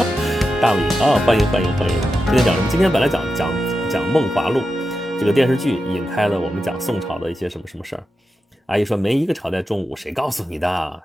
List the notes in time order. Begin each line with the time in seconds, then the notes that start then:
Already playing: F2 G#3 C4 F4 G#4 C5
0.16 D#2 F4 G#4, closed hi-hat, tambourine
0.41 F1 G#3 C4 F4 C5, kick, closed hi-hat, tambourine
0.65 C4, closed hi-hat, tambourine
0.80 G#1
0.90 G#3, snare, closed hi-hat, tambourine
1.04 C4 F4 G#4
1.14 F1 G#3 C4 F4 C5, closed hi-hat, tambourine
1.29 C4 F4 G#4
1.40 G#1 G#3, kick, high tom, tambourine
1.53 C4 F4 G#4, high tom
1.64 F1 F4, mid tom, tambourine
1.78 C4 F4 G#4, mid tom
1.88 G#1 C4, mid tom, tambourine
2.03 mid tom
2.13 G#1 F4, floor tom, tambourine
2.26 G#3 C4 F4 G#4, floor tom
2.35 A#1 F3 A#3 C#4 A#4, snare, floor tom, tambourine, crash
2.40 C#4 F4 C#5
2.44 F4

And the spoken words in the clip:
大米啊，欢迎欢迎欢迎，今天讲什么？今天本来讲讲讲《梦华录》。这个电视剧引开了我们讲宋朝的一些什么什么事儿。阿姨说没一个朝代重武，谁告诉你的？